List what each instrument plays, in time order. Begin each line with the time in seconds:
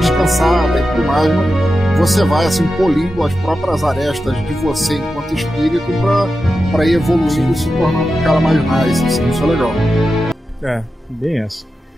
Already playing: double bass section B1, trombone section F#2 F#3, french horn section B4 D#5
0.03 cello section F#4, viola section B4, violin section F#5, oboe F#5, trumpet F#5
0.21 viola section F#4, violin section D#5 B5
0.40 cello section F4, viola section B4, oboe F5, trumpet F5, violin section F#5
0.58 cello section D#4, viola section F#4, oboe D#5, trumpet D#5, violin section D#5 B5
0.76 viola section B4, violin section F#5
0.93 double bass section F#1, trombone section F#2 F#3, cello section A#3, oboe A#4, viola section A#4, trumpet A#4, french horn section A#4 C#5, violin section C#5 F#5
1.12 cello section D#4, oboe D#5, trumpet D#5
1.49 cello section C#4, viola section A#4, violin section C#5 F#5, oboe C#5, trumpet C#5
1.68 cello section G#3, oboe G#4, trumpet G#4
2.05 cello section F#3, oboe F#4, trumpet F#4, viola section A#4, violin section C#5 F#5
2.63 violin section A#5
2.81 violin section F#5
3.00 violin section G#5
3.16 double bass section F#1, cello section F#2, viola section F#4, violin section A#4 A#5
3.35 viola section F#4, violin section A#4 A#5
3.53 viola section F#4, violin section A#4 A#5
3.71 double bass section F#1, cello section F#2, viola section F#4, violin section A#4 A#5
3.90 viola section F#4, violin section A#4 A#5
4.09 viola section F#4, violin section A#4 A#5
4.26 double bass section G#1, cello section G#2, viola section D#4, violin section A#4 G#5
4.44 viola section D#4, violin section A#4 G#5
4.62 viola section D#4, violin section A#4 G#5
4.80 double bass section G#1, cello section G#2, viola section D#4, violin section A#4 G#5
4.98 viola section D#4, violin section A#4 G#5
5.16 viola section D#4, violin section A#4 G#5
5.34 double bass section A#1, cello section A#2, viola section D4, violin section A#4 F5
5.52 viola section D4, violin section A#4 F5
5.71 viola section D4, violin section A#4 F5
5.88 double bass section A#1, cello section A#2, viola section D4, violin section A#4 F5
6.06 viola section D4, violin section A#4 F5
6.24 viola section D4, violin section A#4 F5
6.43 double bass section F#1, cello section F#2, timpani F#2, viola section C#4, violin section A#4 F#5
6.62 viola section C#4, violin section A#4 F#5
6.81 viola section C#4, violin section A#4 F#5
6.98 double bass section B1, cello section B2, viola section D#4, violin section A4 F#5
7.18 viola section D#4, violin section A4 F#5
7.36 viola section D#4, violin section A4 F#5
7.54 double bass section E1, cello section E2, violin section B3 B4
7.74 viola section G#3 F#4
8.09 double bass section E1, cello section E2, violin section E4 E5
8.28 viola section G#3 F#4
8.46 violin section D4 D5
8.64 double bass section E1, cello section E2, violin section C#4 C#5
8.83 viola section G#3 F#4
9.00 violin section B3 B4
9.18 double bass section E1, cello section E2, violin section G#3 G#4
9.37 viola section G#3 F#4
9.72 double bass section A1, cello section A2, violin section A3 A4, viola section C#4 E4
9.91 viola section C#4 E4
10.26 double bass section A1, cello section A2, violin section E4 E5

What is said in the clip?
descansada uhum. e tudo mais, mas você vai, assim, polindo as próprias arestas de você enquanto espírito para ir evoluindo Sim. e se tornando um cara mais nice, assim, isso é legal. É, bem essa.